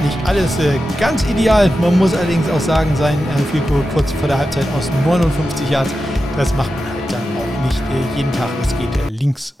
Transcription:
Already playing: picked electric bass B1, overdriven electric guitar D3 A3 D4 F#4, string machine F#4 D5 C#6
0.11 overdriven electric guitar A3 D4 F#4, muted overdriven electric guitar stroke
0.27 picked electric bass E1, overdriven electric guitar E2 B2 E3 G#3 D4 E4, string machine G#4 E5 D6, kick, crash, tambourine
0.58 open hi-hat, tambourine
0.73 overdriven electric guitar E3 G#3 D4 E4
0.88 picked electric bass E1, overdriven electric guitar E2 B2 E3 G#3 D4 E4, snare, open hi-hat, tambourine
1.04 overdriven electric guitar E3 G#3 D4 E4
1.20 picked electric bass E1, overdriven electric guitar E3 G#3 D4 E4, muted overdriven electric guitar stroke, kick, open hi-hat, tambourine
1.34 overdriven electric guitar E3 G#3 D4 E4, muted overdriven electric guitar stroke
1.51 picked electric bass B1, kick, open hi-hat, tambourine
1.66 overdriven electric guitar E3 G#3 D4 E4
1.82 picked electric bass E1, overdriven electric guitar E3 G#3 D4 E4, open hi-hat
1.98 overdriven electric guitar E3 G#3 D4 E4
2.12 picked electric bass A1, overdriven electric guitar E2 B2 E3 G#3 D4 E4, snare, open hi-hat, tambourine
2.27 overdriven electric guitar E3 G#3 D4 E4
2.43 picked electric bass D2, overdriven electric guitar E3 G#3 D4, open hi-hat, tambourine
2.48 overdriven electric guitar E4
2.57 overdriven electric guitar E3 G#3 D4 E4
2.61 muted overdriven electric guitar stroke
2.73 picked electric bass E1, overdriven electric guitar E2 B2 E3 G#3 D4 E4, kick, open hi-hat, tambourine
2.77 overdriven electric guitar G#3 D4 E4
3.06 open hi-hat, tambourine
3.22 overdriven electric guitar E3 G#3 D4 E4
3.36 picked electric bass D2, overdriven electric guitar E2 B2 E3 G#3 D4 E4, snare, open hi-hat, tambourine
3.51 overdriven electric guitar E3 G#3 D4 E4
3.67 picked electric bass D2, overdriven electric guitar E3 G#3 D4 E4, muted overdriven electric guitar stroke, kick, open hi-hat, tambourine
3.82 overdriven electric guitar E3 G#3 D4 E4, muted overdriven electric guitar stroke
3.99 picked electric bass E2, kick, open hi-hat, tambourine
4.14 overdriven electric guitar E3 G#3 D4 E4
4.29 picked electric bass E1, overdriven electric guitar E3 G#3 D4 E4, open hi-hat
4.45 overdriven electric guitar E3 G#3 D4 E4
4.60 picked electric bass B1, overdriven electric guitar E2 B2 E3 G#3 D4 E4, snare, open hi-hat, tambourine
4.75 overdriven electric guitar E3 G#3 D4 E4
4.91 picked electric bass D2, overdriven electric guitar E3 G#3 D4 E4, open hi-hat, tambourine
5.07 overdriven electric guitar E3 G#3 D4 E4, muted overdriven electric guitar stroke
5.22 picked electric bass D2, overdriven electric guitar D3 A3 D4 F4, string machine F4 D6, kick, crash, tambourine
5.53 open hi-hat, tambourine
5.69 overdriven electric guitar A3 D4 F4
5.84 picked electric bass D2, overdriven electric guitar D3 A3 D4 F4, snare, open hi-hat, tambourine
5.99 overdriven electric guitar A3 D4 F4
6.14 picked electric bass D2, overdriven electric guitar D3 A3 D4 F4, muted overdriven electric guitar stroke, kick, open hi-hat, tambourine
6.30 overdriven electric guitar A3 D4 F4, muted overdriven electric guitar stroke
6.46 picked electric bass A1, kick, open hi-hat, tambourine
6.61 overdriven electric guitar A3 D4 F4
6.77 picked electric bass D2, overdriven electric guitar D3 A3 D4 F4, open hi-hat
6.93 overdriven electric guitar A3 D4 F4
7.08 picked electric bass G#2, overdriven electric guitar D3 A3 D4 F4, snare, open hi-hat, tambourine
7.22 overdriven electric guitar A3 D4 F4
7.39 picked electric bass B1, overdriven electric guitar D3 A3 D4 F4, open hi-hat, tambourine
7.54 overdriven electric guitar A3 D4 F4, muted overdriven electric guitar stroke
7.70 picked electric bass D2, overdriven electric guitar D3 A3 D4 F4, kick, open hi-hat, tambourine
8.02 open hi-hat, tambourine
8.16 overdriven electric guitar A3 D4 F4
8.31 picked electric bass B2, overdriven electric guitar D3 A3 D4 F4, snare, open hi-hat, tambourine
8.47 overdriven electric guitar D4 F4
8.63 picked electric bass B1, overdriven electric guitar D3 A3 D4 F4, muted overdriven electric guitar stroke, kick, open hi-hat, tambourine
8.79 overdriven electric guitar A3 D4 F4, muted overdriven electric guitar stroke
8.95 picked electric bass D3, kick, open hi-hat, tambourine

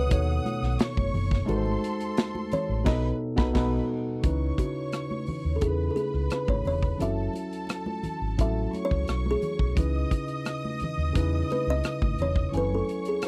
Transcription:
Already playing: tine electric piano B2 D#3 B3 A4 C#5, kalimba B4, string section F#5 D#6
0.09 fingered electric bass D#2, tine electric piano B2 B3 D#4 A4 C#5, kick, closed hi-hat, muted conga
0.46 closed hi-hat, muted conga, high conga
0.62 fingered electric bass B1, snare
0.79 string section C#5 C#6, snare, closed hi-hat
0.97 fingered electric bass F#1, kick, high conga
1.14 fingered electric bass F#1, open hi-hat, muted conga, low conga
1.31 kick, snare
1.46 fingered electric bass G#1, tine electric piano G#3 D#4 F#4 A4 B4, string section A4 C6, closed hi-hat, muted conga, low conga
1.56 tine electric piano C5
1.66 high conga
1.84 closed hi-hat
2.00 closed hi-hat
2.17 snare, closed hi-hat, muted conga
2.35 high conga
2.52 kalimba C#5, muted fingered electric bass stroke, closed hi-hat, muted conga, low conga
2.69 fingered electric bass A1
2.84 fingered electric bass B1, tine electric piano B2 B3 D#4 A4, string section B4 B5, kalimba D#5, kick, snare, crash
3.36 fingered electric bass B1, tine electric piano B2 B3 D#4 A4, string section B4 B5, kick, snare
3.53 fingered electric bass B1, tine electric piano B2 B3 D#4 A4, string section B4 B5, kick, snare, crash
4.22 fingered electric bass C#2, tine electric piano C#3 C#4 D#4 E4 B4, string section C#5 C#6, kick, closed hi-hat, muted conga, low conga
4.58 kalimba F#4, kick, closed hi-hat, muted conga
4.92 cross-stick, closed hi-hat, muted conga
5.11 high conga
5.27 muted fingered electric bass stroke, open hi-hat, muted conga, low conga
5.45 fingered electric bass D#2
5.56 tine electric piano C#3, kalimba A4
5.61 fingered electric bass E2, tine electric piano C#4 D#4 E4 A4, kalimba G#4, string section B4 B5, kick, closed hi-hat, muted conga
5.70 tine electric piano B4
5.91 kalimba A4
5.96 kalimba G#4, closed hi-hat, muted conga, high conga
6.14 fingered electric bass C#2, cross-stick
6.30 kalimba B4, cross-stick, closed hi-hat, muted conga
6.48 fingered electric bass G#1, kalimba C#5, kick, high conga
6.65 fingered electric bass E1, kalimba C#5, open hi-hat, muted conga, low conga
6.83 kick, cross-stick
6.98 fingered electric bass F#1, tine electric piano F#3 C#4 E4 F#4 A4, string section A4 A5, closed hi-hat, low conga
7.02 kalimba E5
7.33 closed hi-hat, muted conga
7.53 closed hi-hat
7.67 cross-stick, closed hi-hat, muted conga
7.86 high conga
8.03 muted fingered electric bass stroke, closed hi-hat, muted conga, low conga
8.21 fingered electric bass G#1
8.37 fingered electric bass A1, tine electric piano F#3 C#4 E4 F#4 A4, kalimba E5, kick, closed hi-hat, muted conga
8.72 string section C#5 C#6, closed hi-hat, muted conga, high conga
8.85 kalimba C#5
8.91 fingered electric bass C#2, kick, cross-stick
9.08 fingered electric bass B1, cross-stick, closed hi-hat, muted conga
9.26 high conga
9.31 kalimba G#4
9.42 closed hi-hat, low conga
9.59 fingered electric bass B1, kick
9.75 fingered electric bass C#2, tine electric piano C#3 C#4 D#4 E4, string section D#5 D#6, kick, closed hi-hat, muted conga, low conga
9.79 tine electric piano B4
10.11 kick, closed hi-hat, muted conga
10.28 closed hi-hat
10.45 cross-stick, closed hi-hat, muted conga
10.65 high conga
10.80 muted fingered electric bass stroke, closed hi-hat, muted conga, low conga
10.98 fingered electric bass D#2
11.13 fingered electric bass E2, tine electric piano C#3 C#4 D#4 E4 B4, kick, closed hi-hat
11.18 muted conga
11.50 kalimba B4, closed hi-hat, high conga
11.67 fingered electric bass C#2, kalimba D#5
11.84 cross-stick, closed hi-hat, muted conga
12.02 fingered electric bass G#1, kick, high conga
12.18 fingered electric bass E1, kalimba C#5, closed hi-hat, low conga
12.36 kick, cross-stick
12.52 fingered electric bass F#1, tine electric piano F#3 C#4 E4 A4 G#5, string section C#5 C#6, closed hi-hat, low conga
12.57 kalimba B4
12.73 kalimba A4, high conga
12.89 closed hi-hat
13.05 kalimba G#4, closed hi-hat
13.22 cross-stick, closed hi-hat, muted conga

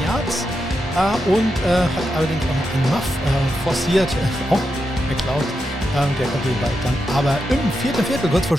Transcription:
Already playing: distorted electric guitar A#2 F3 A#3, tonewheel organ C4 F4 A#4
0.06 picked electric bass F1, overdriven electric guitar A#2 F3 A#3, kick, crash, shaker
0.19 shaker
0.27 picked electric bass A#1, overdriven electric guitar A#2 F3 A#3, snare, crash, shaker
0.49 picked electric bass E1, overdriven electric guitar A#2 F3 A#3, crash, shaker
0.70 picked electric bass F1, overdriven electric guitar F2 C3 F3, tonewheel organ C4 F4 A4, kick, crash, shaker
0.92 picked electric bass F1, overdriven electric guitar F2 C3 F3, crash, shaker
1.13 picked electric bass F1, overdriven electric guitar F2 C3 F3, snare, crash, shaker
1.35 picked electric bass F1, overdriven electric guitar F2 C3 F3, crash, shaker
1.56 picked electric bass F1, overdriven electric guitar F2 C3 F3, kick, crash, shaker
1.76 picked electric bass F1, overdriven electric guitar F2 C3 F3, kick, crash, shaker
1.88 shaker
1.99 picked electric bass D2, overdriven electric guitar F2 C3 F3, snare, crash, shaker
2.20 picked electric bass F1, overdriven electric guitar F2 C3 F3, crash, shaker
2.41 picked electric bass F1, overdriven electric guitar F2 C3 F3, kick, crash, shaker
2.54 snare
2.62 picked electric bass F1, overdriven electric guitar F2 C3 F3, crash, shaker
2.84 picked electric bass A1, overdriven electric guitar F2 C3 F3, snare, crash, shaker
3.05 picked electric bass F1, overdriven electric guitar F2 C3 F3, kick, crash, shaker
3.26 picked electric bass C2, overdriven electric guitar F2 C3 F3, kick, crash, shaker
3.47 picked electric bass C2, overdriven electric guitar F2 C3 F3, kick, crash, shaker
3.69 picked electric bass F1, overdriven electric guitar F2 C3 F3, snare, crash, shaker
3.90 picked electric bass B1, overdriven electric guitar F2 C3 F3, crash, shaker
4.12 picked electric bass C2, overdriven electric guitar C3 G3 C4, tonewheel organ C4 E4 G4, kick, crash, shaker
4.33 picked electric bass C2, overdriven electric guitar C3 G3 C4, snare, crash, shaker
4.44 shaker
4.54 picked electric bass C2, overdriven electric guitar C3 G3 C4, snare, crash, shaker
4.74 picked electric bass C2, overdriven electric guitar C3 G3 C4, crash, shaker
4.96 picked electric bass C2, overdriven electric guitar C3 G3 C4, kick, crash, shaker
5.17 picked electric bass C2, overdriven electric guitar C3 G3 C4, kick, crash, shaker
5.38 picked electric bass A#1, overdriven electric guitar C3 G3 C4, snare, crash, shaker
5.59 picked electric bass C2, overdriven electric guitar C3 G3 C4, crash, shaker
5.81 picked electric bass G1, overdriven electric guitar G2 D3 G3, tonewheel organ B3 D4 G4, kick, crash, shaker
6.01 picked electric bass G1, overdriven electric guitar G2 D3 G3, crash, shaker
6.23 picked electric bass B1, overdriven electric guitar G2 D3 G3, snare, crash, shaker
6.43 picked electric bass G1, overdriven electric guitar G2 D3 G3, crash, shaker
6.65 picked electric bass D1, overdriven electric guitar G2 D3 G3, kick, crash, shaker
6.86 picked electric bass D1, overdriven electric guitar G2 D3 G3, kick, crash, shaker
6.99 shaker
7.08 picked electric bass G1, overdriven electric guitar G2 D3 G3, snare, crash, shaker
7.30 picked electric bass B1, overdriven electric guitar G2 D3 G3, crash, shaker
7.51 picked electric bass A#1, overdriven electric guitar A#2 F3 A#3, tonewheel organ C4 F4 A#4, kick, crash, shaker
7.72 picked electric bass A#1, overdriven electric guitar A#2 F3 A#3, crash, shaker
7.94 picked electric bass A#1, overdriven electric guitar A#2 F3 A#3, snare, crash, shaker
8.15 picked electric bass A#1, overdriven electric guitar A#2 F3 A#3, crash, shaker
8.36 picked electric bass A#1, overdriven electric guitar A#2 F3 A#3, kick, crash, shaker

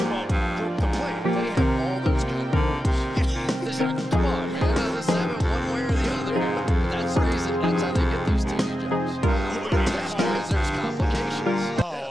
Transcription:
Already playing: baritone saxophone G#2, synth stab F3 A#3 G4, nylon-string guitar A#3, ambient pad F4 A#4 D5 G5
0.29 baritone saxophone G2, nylon-string guitar F3, kick, closed hi-hat
0.61 nylon-string guitar D4
0.78 baritone saxophone G#2, kick
0.93 snare, closed hi-hat
1.25 baritone saxophone A#2, synth stab F3 A#3 G4
1.57 nylon-string guitar C3, baritone saxophone C3, synth stab D#3 C4 A#4, ambient pad C4 C5, kick, closed hi-hat
2.06 baritone saxophone C3, synth stab D#3 C4 A#4, kick
2.21 nylon-string guitar A#3, closed hi-hat
2.53 baritone saxophone D3, synth stab D#3 C4 A#4, kick
2.85 baritone saxophone C3, nylon-string guitar D#3, kick, closed hi-hat
3.17 nylon-string guitar C4, kick
3.34 baritone saxophone A#2
3.49 cross-stick, snare, closed hi-hat
3.80 synth stab D#3 C4 A#4
3.98 snare
4.12 nylon-string guitar F2, baritone saxophone F2, synth stab F3 D#4 G#4, ambient pad G#4 F5, kick, closed hi-hat
4.61 baritone saxophone F2, synth stab F3 D#4 G#4, kick
4.76 nylon-string guitar D#3, cross-stick, snare, closed hi-hat
5.08 baritone saxophone G2, synth stab F3 D#4 G#4, cross-stick, snare
5.40 baritone saxophone F2, nylon-string guitar C3, kick, closed hi-hat
5.89 baritone saxophone G2, kick
6.04 snare, closed hi-hat
6.36 baritone saxophone G#2, synth stab F3 D#4 G#4
6.68 nylon-string guitar F2, baritone saxophone F2, ambient pad D#5, kick, closed hi-hat
7.16 baritone saxophone F2, synth stab F3 D#4 G#4, kick
7.32 nylon-string guitar D#3, closed hi-hat
7.63 baritone saxophone G2, synth stab F3 D#4 G#4
7.95 baritone saxophone F2, nylon-string guitar C3, kick, closed hi-hat
8.27 nylon-string guitar G#3, kick
8.44 baritone saxophone D#2
8.59 cross-stick, snare, closed hi-hat
8.91 synth stab F3 D#4 G#4
9.23 baritone saxophone G2, synth stab G3 F4 A#4, ambient pad D4 G4 A#4 F5, kick, closed hi-hat
9.72 baritone saxophone G2, synth stab G3 F4 A#4, kick
9.87 nylon-string guitar F3, cross-stick, snare, closed hi-hat
10.19 baritone saxophone G#2, synth stab G3 F4 A#4, cross-stick, snare
10.51 baritone saxophone G2, nylon-string guitar D3, kick, closed hi-hat
10.83 nylon-string guitar A#3
11.00 baritone saxophone G#2, kick
11.15 snare, closed hi-hat
11.46 baritone saxophone A#2, synth stab G3 F4 A#4
11.78 baritone saxophone C3, nylon-string guitar C3, synth stab A#3 D#4 C5, kick, closed hi-hat

